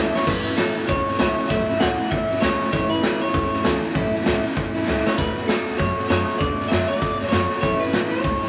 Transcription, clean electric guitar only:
0.15 0.27 C#5 medium
0.27 0.56 B4 medium
0.57 0.89 A4 medium
0.87 1.18 C#5 medium
1.19 1.48 C#5 loud
1.49 1.80 E5 loud
1.80 2.11 F#5 loud
2.11 2.41 E5 loud
2.41 2.71 C#5 loud
2.72 2.90 C#5 loud
2.90 3.21 B4 medium
3.21 3.80 C#5 medium
5.06 5.11 C#5 medium
5.18 5.50 B4 medium
5.48 5.80 A4 medium
5.78 6.08 C#5 medium
6.09 6.38 C#5 loud
6.39 6.68 D5 loud
6.68 6.87 E5 loud
6.88 7.28 D5 loud
7.29 7.60 C#5 loud
7.61 7.82 C#5 loud
7.80 8.12 B4 loud
8.11 8.48 C#5 medium

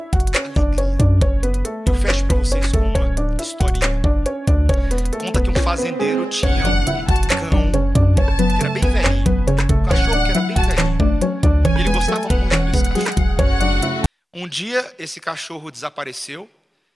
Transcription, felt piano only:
0.13 0.31 F#4 medium
0.13 0.30 F#5 medium
0.34 0.53 C#4 medium
0.34 0.52 C#5 medium
0.56 0.74 D4 medium
0.56 0.74 D5 medium
0.78 0.96 C#4 medium
0.78 0.96 C#5 medium
0.99 1.18 D4 medium
0.99 1.17 D5 medium
1.22 1.40 C#4 medium
1.22 1.39 C#5 loud
1.43 1.61 B3 medium
1.43 1.61 B4 medium
1.65 1.83 A3 medium
1.65 1.82 A4 medium
1.87 2.05 B3 medium
1.87 2.04 B4 medium
2.08 2.26 C#4 medium
2.08 2.26 C#5 medium
2.30 2.48 B3 medium
2.30 2.48 B4 medium
2.52 2.70 C#4 medium
2.52 2.69 C#5 medium
2.74 2.92 A3 medium
2.74 2.91 A4 medium
2.95 3.13 C#4 medium
2.95 3.13 C#5 loud
3.17 3.35 D4 medium
3.17 3.35 D5 medium
3.39 3.57 E4 medium
3.39 3.56 E5 medium
3.60 3.78 F#4 medium
3.60 3.78 F#5 medium
3.82 4.00 C#4 medium
3.82 4.00 C#5 medium
4.04 4.22 D4 medium
4.04 4.22 D5 medium
4.26 4.44 C#4 medium
4.26 4.44 C#5 medium
4.47 4.66 D4 medium
4.47 4.65 D5 medium
4.69 4.87 C#4 medium
4.69 4.87 C#5 loud
4.91 5.09 B3 medium
4.91 5.09 B4 medium
5.13 5.31 A3 medium
5.13 5.30 A4 medium
5.34 5.53 B3 medium
5.34 5.52 B4 medium
5.55 5.74 C#4 medium
5.55 5.73 C#5 medium
5.78 5.96 B3 medium
5.78 5.96 B4 medium
5.99 6.41 G#3 medium
5.99 6.40 G#4 medium
6.43 6.61 C#4 medium
6.43 6.61 C#5 loud
6.65 6.83 D4 medium
6.65 6.83 D5 medium
6.87 7.05 E4 medium
6.87 7.04 E5 medium
7.08 7.27 F#4 medium
7.08 7.26 F#5 medium
7.30 7.48 C#4 medium
7.30 7.48 C#5 medium
7.52 7.70 D4 medium
7.52 7.70 D5 medium
7.74 7.92 C#4 medium
7.74 7.91 C#5 medium
7.95 8.13 D4 medium
7.95 8.13 D5 medium
8.18 8.36 C#4 medium
8.18 8.35 C#5 loud
8.39 8.57 B3 medium
8.39 8.56 B4 medium
8.60 8.79 A3 medium
8.60 8.78 A4 medium
8.82 9.01 B3 medium
8.82 9.00 B4 medium
9.04 9.22 C#4 medium
9.04 9.22 C#5 medium
9.26 9.44 B3 medium
9.26 9.44 B4 medium
9.47 9.66 C#4 medium
9.47 9.65 C#5 medium
9.69 9.87 A3 medium
9.69 9.87 A4 medium
9.91 10.09 C#4 medium
9.91 10.08 C#5 loud
10.13 10.31 D4 medium
10.13 10.31 D5 medium
10.35 10.53 E4 medium
10.35 10.52 E5 medium
10.56 10.74 F#4 medium
10.56 10.74 F#5 medium
10.78 10.96 C#4 medium
10.78 10.95 C#5 medium
11.00 11.18 D4 medium
11.00 11.17 D5 medium
11.22 11.40 C#4 medium
11.22 11.39 C#5 medium
11.43 11.61 D4 medium
11.43 11.61 D5 medium
11.65 11.83 C#4 medium
11.65 11.83 C#5 loud
11.87 12.05 B3 medium
11.87 12.04 B4 medium
12.08 12.26 A3 medium
12.08 12.26 A4 loud
12.30 12.48 B3 medium
12.30 12.48 B4 medium
12.51 12.70 C#4 medium
12.51 12.69 C#5 medium
12.74 12.92 B3 medium
12.74 12.91 B4 medium
12.95 13.36 G#3 medium
12.95 13.36 G#4 medium
13.39 13.57 C#4 medium
13.39 13.56 C#5 loud
13.60 13.79 D4 medium
13.60 13.78 D5 medium
13.82 14.00 E4 medium
13.82 14.00 E5 medium

